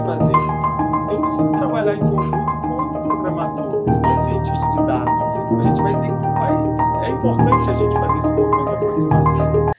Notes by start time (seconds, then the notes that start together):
Already playing: D#2 A#2 D#4 D#5 G5 A#5 D#6 G6 A#6
0.05 G4
0.20 D#2 D#5
0.34 C6
0.49 G#5
0.64 C6
0.79 D#4 G#5
0.93 C6
1.08 D#5
1.18 D#4
1.23 C6
1.39 D#3 D#5
1.54 G#5
1.69 D#5
1.85 G#4
2.01 D#2 D#5
2.18 C6
2.33 G#5
2.48 C6
2.63 D#4 G#5
2.79 C6
2.95 D#5
3.05 D#4
3.10 C6
3.26 D#3 D#5
3.41 G#5
3.58 D#5
3.73 G#4
3.86 D#1 D#2 G5
4.04 A#5
4.17 D#5
4.32 G4
4.47 G5
4.62 A#5
4.78 D#4 D#5
4.92 G4
5.07 A#5
5.21 D#5
5.35 G4
5.51 A#2
5.63 D#1 D#2 G5
5.79 A#5
5.94 D#5
6.08 G4
6.23 G5
6.36 A#5
6.49 D#4 D#5
6.65 G4
6.79 A#5
6.94 D#5
7.09 G4
7.23 A#2
7.38 D#1 D#2 G#5
7.52 C6
7.68 D#5
7.80 G#4
7.96 G#5
8.09 C6
8.24 D#4 D#5
8.37 G#4
8.53 C6
8.67 D#5
8.82 G#4
8.96 D#3
9.10 D#1 D#2 G#5
9.26 C6
9.40 D#5
9.54 G#4
9.68 G#5